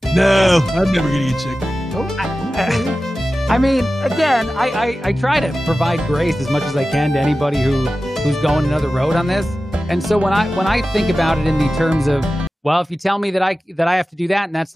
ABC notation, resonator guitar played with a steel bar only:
X:1
M:4/4
L:1/16
Q:"Swing" 1/4=192
K:C
V:1 name="Resonator guitar played with a steel bar"
e2 d2 c2 c2 e2 d2 c4 | c4 A4 G2 A2 G3 z | e2 d2 c2 c2 e2 d2 c4 | d4 e4 d2 d2 B3 z |
z6 e4 d2 c2 B2- | B2 d4 e2 g6 z2 | e2 d2 B2 B2 e2 d2 d2 c2- | c12- c2 z2 |
z16 | z16 |]